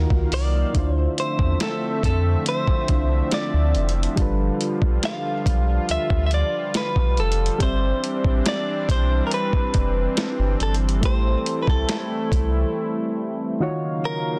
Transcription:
0.00 0.74 D#3 medium
0.00 0.74 F#3 medium
0.00 0.74 A#3 medium
0.00 0.74 D#4 medium
0.00 0.75 D#4 medium
0.00 0.75 F4 medium
0.00 0.75 F#4 medium
0.00 0.76 A#4 medium
0.00 0.74 F5 medium
0.10 0.27 C#2 medium
0.10 kick medium
0.32 0.65 C2 medium
0.32 0.97 D5 loud
0.32 open hi-hat medium
0.73 1.07 D2 loud
0.73 2.84 D3 medium
0.73 7.56 D3 medium
0.73 7.56 F3 medium
0.73 4.14 A3 medium
0.73 4.14 C4 medium
0.73 2.85 D4 medium
0.73 2.85 E4 medium
0.73 4.14 E5 medium
0.73 kick loud
0.73 closed hi-hat medium
0.77 2.86 F4 medium
0.77 2.87 C5 medium
0.97 1.19 C5 loud
1.18 1.59 C5 loud
1.18 closed hi-hat medium
1.39 1.55 E2 medium
1.39 kick medium
1.60 2.04 A4 medium
1.60 snare loud
1.60 closed hi-hat medium
2.03 2.36 F2 medium
2.03 2.44 A4 medium
2.03 kick loud
2.03 closed hi-hat medium
2.46 3.34 C5 medium
2.46 closed hi-hat medium
2.67 kick medium
2.88 3.22 C2 loud
2.88 4.17 D3 soft
2.88 4.16 D4 soft
2.88 4.18 E4 soft
2.88 4.17 F4 soft
2.88 4.19 C5 medium
2.88 kick medium
2.88 closed hi-hat medium
3.31 3.93 D5 medium
3.31 snare loud
3.31 closed hi-hat medium
3.54 3.77 D2 medium
3.75 4.07 F1 loud
3.75 closed hi-hat soft
3.89 closed hi-hat soft
4.03 closed hi-hat medium
4.16 4.50 G1 loud
4.16 7.55 G3 medium
4.16 13.56 G3 medium
4.16 7.56 D4 medium
4.16 7.57 F4 medium
4.16 kick loud
4.16 closed hi-hat medium
4.20 7.58 A4 medium
4.20 7.58 B4 medium
4.61 closed hi-hat medium
4.82 4.98 B1 medium
4.82 kick medium
5.03 5.86 F5 loud
5.03 snare loud
5.03 closed hi-hat medium
5.46 5.79 B1 loud
5.46 kick medium
5.46 closed hi-hat medium
5.89 5.98 D2 soft
5.89 6.25 E5 loud
5.89 closed hi-hat medium
6.10 6.43 D2 medium
6.10 kick medium
6.26 6.33 E5 medium
6.31 6.77 D5 loud
6.31 closed hi-hat medium
6.74 7.20 B4 medium
6.74 snare loud
6.74 closed hi-hat medium
6.96 7.19 B1 medium
6.96 kick medium
7.17 7.50 F1 loud
7.17 7.63 A4 medium
7.17 closed hi-hat soft
7.32 closed hi-hat soft
7.46 closed hi-hat medium
7.58 7.93 G1 loud
7.58 13.56 E3 medium
7.58 10.98 G3 medium
7.58 13.56 C4 medium
7.58 11.00 C4 medium
7.58 11.00 D4 medium
7.58 10.99 G4 medium
7.58 kick loud
7.58 closed hi-hat medium
7.63 8.48 C5 loud
7.63 11.01 D5 medium
7.63 11.01 E5 medium
8.04 closed hi-hat medium
8.24 8.41 A1 medium
8.24 kick medium
8.46 8.91 D5 loud
8.46 snare loud
8.46 closed hi-hat medium
8.89 9.21 B1 medium
8.89 9.26 C5 medium
8.89 kick medium
8.89 closed hi-hat medium
9.27 9.33 A#4 medium
9.31 10.57 B4 medium
9.31 closed hi-hat medium
9.53 kick medium
9.74 10.07 F1 loud
9.74 kick medium
9.74 closed hi-hat medium
10.17 snare loud
10.17 closed hi-hat medium
10.39 10.55 G1 medium
10.60 11.05 G1 loud
10.60 10.74 A4 medium
10.60 closed hi-hat soft
10.74 closed hi-hat soft
10.89 closed hi-hat medium
11.01 11.36 A1 loud
11.01 13.55 A3 medium
11.01 13.58 A3 medium
11.01 13.56 E4 medium
11.01 13.58 E4 medium
11.01 13.57 G4 medium
11.01 kick loud
11.01 closed hi-hat medium
11.05 13.57 A4 medium
11.05 11.62 C5 loud
11.05 13.58 C5 medium
11.46 closed hi-hat medium
11.62 11.68 B4 medium
11.67 11.84 C2 medium
11.67 13.57 A4 medium
11.67 kick medium
11.89 snare loud
11.89 closed hi-hat medium
12.32 12.64 C2 loud
12.32 kick medium
12.32 closed hi-hat medium
13.60 14.39 C#3 medium
13.60 14.39 D#3 medium
13.60 14.39 F#3 medium
13.60 14.39 A#3 medium
13.60 14.39 D#4 medium
13.60 14.39 F4 medium
13.60 14.39 F#4 medium
13.60 14.39 C#5 medium
13.60 14.39 F5 medium
14.05 14.39 A#4 medium

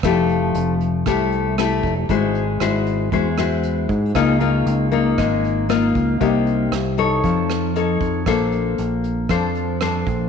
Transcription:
0.03 0.51 F1 medium
0.03 1.04 F3 medium
0.03 0.73 A3 medium
0.03 0.74 E4 medium
0.03 0.74 G4 medium
0.03 kick medium
0.03 cross-stick medium
0.03 closed hi-hat soft
0.29 closed hi-hat soft
0.55 1.03 F1 medium
0.55 closed hi-hat soft
0.80 closed hi-hat soft
1.06 1.80 C2 loud
1.06 2.07 C3 soft
1.06 1.54 A3 medium
1.06 1.54 E4 medium
1.06 1.55 G4 soft
1.06 kick medium
1.06 cross-stick medium
1.06 closed hi-hat soft
1.32 closed hi-hat soft
1.58 1.93 A3 medium
1.58 1.93 E4 medium
1.58 1.93 G4 medium
1.58 cross-stick medium
1.58 closed hi-hat soft
1.83 2.08 F1 medium
1.83 kick medium
1.83 closed hi-hat soft
2.09 2.57 G#1 loud
2.09 3.10 G#3 medium
2.09 2.43 E4 medium
2.09 2.43 F#4 medium
2.09 2.43 C5 medium
2.09 kick medium
2.09 closed hi-hat soft
2.35 closed hi-hat soft
2.60 3.09 G#1 medium
2.60 3.08 E4 medium
2.60 3.09 F#4 medium
2.60 3.09 C5 medium
2.60 cross-stick medium
2.60 closed hi-hat soft
2.86 closed hi-hat soft
3.12 3.85 E2 medium
3.12 4.13 G#3 medium
3.12 3.28 E4 soft
3.12 3.28 F#4 soft
3.12 3.28 C5 medium
3.12 kick medium
3.12 closed hi-hat soft
3.38 4.11 E4 medium
3.38 4.11 F#4 medium
3.38 4.12 C5 medium
3.38 cross-stick medium
3.38 closed hi-hat soft
3.63 closed hi-hat soft
3.89 4.13 G#2 loud
3.89 kick medium
3.89 closed hi-hat soft
4.15 4.63 C#2 medium
4.15 5.15 C#3 medium
4.15 4.37 A#3 medium
4.15 4.37 D#4 medium
4.15 4.37 F4 medium
4.15 kick medium
4.15 cross-stick medium
4.15 closed hi-hat soft
4.40 4.88 A#3 medium
4.40 4.88 D#4 medium
4.40 4.88 F4 medium
4.40 closed hi-hat soft
4.66 5.14 C#2 medium
4.66 closed hi-hat medium
4.91 5.65 A#3 medium
4.91 5.65 D#4 medium
4.91 5.66 F4 medium
4.91 closed hi-hat soft
5.18 5.91 G#1 medium
5.18 6.18 G#3 medium
5.18 kick medium
5.18 cross-stick medium
5.18 closed hi-hat soft
5.44 closed hi-hat soft
5.69 6.17 A#3 medium
5.69 6.17 D#4 soft
5.69 6.17 F4 medium
5.69 cross-stick medium
5.69 closed hi-hat soft
5.95 6.19 C#2 medium
5.95 kick medium
5.95 closed hi-hat soft
6.20 6.69 C2 medium
6.20 7.21 C3 medium
6.20 6.72 A#3 medium
6.20 6.72 D#4 medium
6.20 6.72 G4 medium
6.20 kick medium
6.20 closed hi-hat soft
6.47 closed hi-hat soft
6.72 7.20 C2 medium
6.72 cross-stick medium
6.72 closed hi-hat soft
6.98 7.71 D#4 medium
6.98 7.71 A4 medium
6.98 7.72 C#5 medium
6.98 closed hi-hat soft
7.24 7.97 F2 medium
7.24 8.24 F3 soft
7.24 kick medium
7.24 closed hi-hat soft
7.50 cross-stick medium
7.50 closed hi-hat soft
7.75 8.25 D#4 soft
7.75 8.25 A4 soft
7.75 8.25 C#5 medium
7.75 closed hi-hat soft
8.01 8.25 F2 medium
8.01 kick medium
8.01 closed hi-hat soft
8.26 8.74 A#1 medium
8.26 9.27 A#3 medium
8.26 9.26 D4 medium
8.26 9.26 A4 medium
8.26 9.26 C5 medium
8.26 kick medium
8.26 cross-stick medium
8.26 closed hi-hat soft
8.52 closed hi-hat soft
8.78 9.26 A#1 medium
8.78 closed hi-hat soft
9.04 closed hi-hat soft
9.29 10.03 F2 medium
9.29 10.28 F3 soft
9.29 9.77 D4 medium
9.29 9.77 A4 medium
9.29 9.77 C5 medium
9.29 kick medium
9.29 cross-stick medium
9.29 closed hi-hat soft
9.55 closed hi-hat soft
9.81 10.28 D4 medium
9.81 10.28 A4 soft
9.81 10.28 C5 medium
9.81 cross-stick medium
9.81 closed hi-hat soft
10.07 10.28 A#1 loud
10.07 kick medium
10.07 closed hi-hat soft

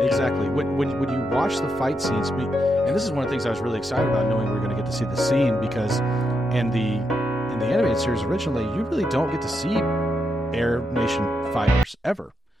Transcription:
0.00 0.12 C#2 medium
0.00 0.13 C#3 medium
0.00 0.11 C#4 medium
0.00 0.13 E4 medium
0.00 0.11 G#4 medium
0.00 1.04 A#4 medium
0.00 0.12 C#5 medium
0.00 1.79 C#5 medium
0.11 2.00 F#1 medium
0.11 2.00 F#2 medium
0.11 0.84 C#4 medium
0.11 0.84 F#4 medium
0.11 0.84 G#4 medium
0.11 0.84 A#4 medium
0.85 1.14 D#5 medium
1.08 1.56 E5 medium
1.31 1.86 C#4 medium
1.31 1.86 F#4 medium
1.31 1.86 G#4 medium
1.31 1.86 A#4 medium
1.57 2.11 E5 medium
2.04 3.93 F#1 medium
2.04 3.93 F#2 medium
2.04 2.77 C#4 medium
2.04 2.77 F#4 medium
2.04 2.77 G#4 medium
2.04 2.77 A#4 medium
2.04 2.77 D#5 medium
2.53 3.98 C#5 medium
2.77 4.46 D#5 medium
3.24 3.79 C#4 medium
3.24 3.79 F#4 medium
3.24 3.79 G#4 soft
3.24 3.79 A#4 medium
3.97 5.86 B1 medium
3.97 5.86 B2 medium
3.97 4.70 C#4 medium
3.97 4.70 D#4 medium
3.97 4.70 F#4 medium
3.97 4.70 B4 medium
3.97 5.18 C#5 medium
4.46 4.93 D#5 medium
4.94 5.42 D#5 medium
5.17 5.72 C#4 medium
5.17 5.72 D#4 soft
5.17 5.72 F#4 medium
5.17 5.72 A#4 medium
5.17 7.09 C#5 medium
5.42 7.20 D#5 medium
5.66 7.27 F#5 medium
5.90 7.79 B1 medium
5.90 7.79 B2 medium
5.90 6.63 C#4 medium
5.90 6.63 D#4 medium
5.90 6.63 F#4 medium
5.90 6.63 B4 medium
7.10 7.65 C#4 medium
7.10 7.65 D#4 medium
7.10 7.65 F#4 medium
7.10 7.65 B4 medium
7.60 9.51 C#5 medium
7.82 9.72 E2 medium
7.82 9.72 E3 medium
7.82 8.56 C#4 medium
7.82 8.56 E4 medium
7.82 7.89 G4 soft
7.82 8.56 B4 medium
7.89 8.59 G#4 medium
8.56 9.34 D#5 medium
9.03 9.58 C#4 medium
9.03 9.58 E4 medium
9.03 9.58 G#4 medium
9.03 9.58 B4 medium
9.28 9.52 E5 medium
9.52 11.25 E5 medium
9.75 11.64 E2 medium
9.75 11.64 E3 medium
9.75 10.48 C#4 medium
9.75 10.48 E4 medium
9.75 10.49 G#4 medium
9.75 10.49 C#5 medium
10.96 11.51 C#4 medium
10.96 11.51 E4 medium
10.96 11.51 G#4 medium
10.96 11.51 B4 medium
11.45 11.83 E5 medium
11.68 11.83 B1 medium
11.68 11.83 B2 medium
11.68 11.83 D3 medium
11.68 11.83 F#3 medium
11.68 11.83 B3 medium
11.68 11.83 D4 medium
11.68 11.83 F#4 medium
11.68 11.83 B4 medium
11.68 11.83 F#5 medium

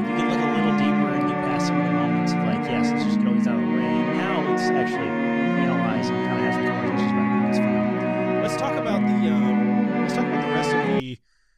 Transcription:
0.04 3.03 D3 soft
0.04 0.54 A#3 soft
0.04 2.02 D4 soft
0.04 1.05 F4 medium
0.53 1.05 G#3 soft
1.03 1.54 F#3 soft
1.03 3.01 D4 soft
1.53 2.01 F3 soft
2.01 2.54 F3 soft
2.01 3.01 A#3 soft
2.52 3.03 A#3 soft
3.01 4.93 D#3 soft
3.01 3.50 G#3 soft
3.01 3.98 A#3 soft
3.48 4.93 F#3 soft
3.48 4.47 D#4 medium
3.97 4.46 B3 soft
4.45 4.93 A#3 soft
4.45 4.96 F#4 medium
4.93 5.94 C#3 soft
4.93 5.44 D#3 soft
4.93 5.95 A#3 soft
4.93 5.92 F4 medium
5.42 5.92 F3 soft
5.92 8.89 B2 soft
5.92 6.93 F#3 soft
5.92 6.93 B3 soft
5.92 6.94 D#4 medium
6.92 7.93 G#3 soft
6.92 8.90 B3 medium
6.92 7.43 C#4 soft
7.42 7.91 D#4 soft
7.91 8.43 F#3 soft
7.91 8.92 D#4 soft
8.41 8.90 D#3 soft
8.90 9.83 B2 soft
8.90 9.87 G#3 soft
8.90 10.83 B3 soft
9.37 10.36 D4 medium
9.85 10.84 D3 soft
9.85 10.35 F#3 soft
10.33 10.83 E3 soft
10.33 10.84 A4 medium
10.82 11.00 C#3 soft
10.82 11.00 F3 soft
10.82 11.00 G#3 soft
10.82 11.00 G#4 medium

